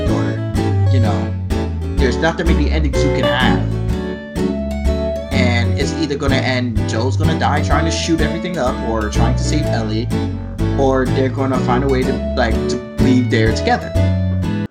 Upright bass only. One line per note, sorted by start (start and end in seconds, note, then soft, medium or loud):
0.06 0.52 A2 medium
0.54 1.00 G2 medium
1.01 1.48 F#2 medium
1.50 1.96 E2 loud
1.97 2.44 D2 medium
2.45 2.92 C#2 loud
2.93 3.39 B1 medium
3.40 3.87 A1 loud
3.88 4.34 D2 medium
4.35 4.82 C#2 medium
4.84 5.31 D2 medium
5.32 5.78 F#2 medium
5.80 6.26 E2 medium
6.27 6.74 A2 medium
6.75 7.22 G2 medium
7.23 7.70 F#2 medium
7.71 8.17 E2 medium
8.19 8.65 D2 medium
8.66 9.13 C#2 medium
9.15 9.61 B1 medium
9.63 10.09 A1 medium
10.11 10.57 F#1 medium
10.58 11.05 G1 medium
11.07 11.53 A1 medium
11.55 12.01 B1 medium
12.02 12.49 C#2 medium
12.50 12.97 D2 medium
12.99 13.45 A2 medium
13.46 13.93 E2 medium
13.95 14.41 F#2 medium
14.43 14.66 G#2 medium